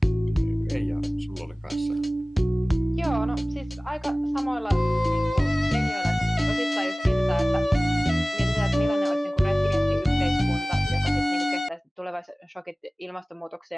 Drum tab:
HH |xxxxxxx|xxxxxxx|xxxxxxx|xxxxxxx|
BD |oo-----|oo-----|o-o----|o-o----|

HH |xxxxxxx|
BD |o-o----|